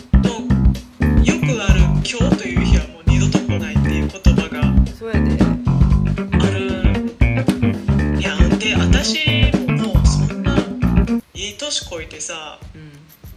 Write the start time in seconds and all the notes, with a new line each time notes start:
0.14 C2, kick, high conga
0.23 snare, closed hi-hat, muted conga
0.39 high conga
0.50 C2, closed hi-hat, low conga
0.65 kick
0.75 closed hi-hat
1.00 D2, closed hi-hat, high conga
1.17 kick, snare
1.27 snare, closed hi-hat, high conga
1.42 D3
1.53 open hi-hat, muted conga, low conga
1.69 F#1, kick, snare
1.79 G1, kick, closed hi-hat
1.95 snare, closed hi-hat
2.05 closed hi-hat, muted conga
2.20 A#1, snare, high conga
2.30 snare, closed hi-hat, muted conga
2.45 high conga
2.56 A#1, open hi-hat, muted conga, low conga
2.72 kick
2.81 closed hi-hat, muted conga
3.07 G1, kick, closed hi-hat, high conga
3.24 snare, closed hi-hat
3.33 snare, closed hi-hat, high conga
3.49 G2
3.59 open hi-hat, low conga
3.75 C#2, snare
3.84 D2, closed hi-hat
4.01 snare
4.09 closed hi-hat
4.26 C2, kick, high conga
4.36 snare, closed hi-hat, muted conga
4.52 high conga
4.62 C2, closed hi-hat, low conga
4.77 kick
4.86 closed hi-hat, muted conga
5.13 D2, closed hi-hat, muted conga, high conga
5.30 snare, closed hi-hat
5.39 A1, snare, closed hi-hat, muted conga, high conga
5.65 F1, open hi-hat, low conga
5.81 F#1, kick, snare
5.90 G1, kick, closed hi-hat, muted conga
6.07 muted clean electric guitar stroke, snare, closed hi-hat
6.17 G3, closed hi-hat, muted conga
6.33 D2 F3, high conga
6.42 G2 G3, snare, closed hi-hat, muted conga
6.59 high conga
6.69 muted clean electric guitar stroke, muted slap bass stroke, closed hi-hat, low conga
6.84 G2 G3, kick
6.94 A#3, closed hi-hat
7.21 A#2, muted clean electric guitar stroke, kick, closed hi-hat, muted conga, high conga
7.37 C4, snare
7.47 snare, closed hi-hat, muted conga, high conga
7.62 G2 A#3
7.73 muted clean electric guitar stroke, open hi-hat, low conga
7.88 C#2 G3, snare
7.98 D2, closed hi-hat, muted conga
8.14 muted clean electric guitar stroke, snare, closed hi-hat
8.25 G3, closed hi-hat
8.39 D2 F3, kick, snare, high conga
8.50 G3, snare, closed hi-hat, muted conga
8.64 high conga
8.75 F2, muted clean electric guitar stroke, closed hi-hat, muted conga, low conga
8.91 G3, kick
9.01 A3, closed hi-hat, muted conga
9.27 A2, muted clean electric guitar stroke, closed hi-hat, high conga
9.43 C4, kick, snare, closed hi-hat
9.52 muted clean electric guitar stroke, snare, closed hi-hat, high conga
9.68 D3 A3
9.79 A3, open hi-hat, low conga
9.95 F#1, kick, snare
10.05 G1, kick, closed hi-hat, muted conga
10.20 muted clean electric guitar stroke, snare
10.30 G3, closed hi-hat, muted conga
10.46 A#1 F3, snare, high conga
10.56 G3, snare, closed hi-hat, muted conga
10.70 high conga
10.82 A#1, muted clean electric guitar stroke, closed hi-hat, low conga
10.97 G3, kick
11.07 A#3, closed hi-hat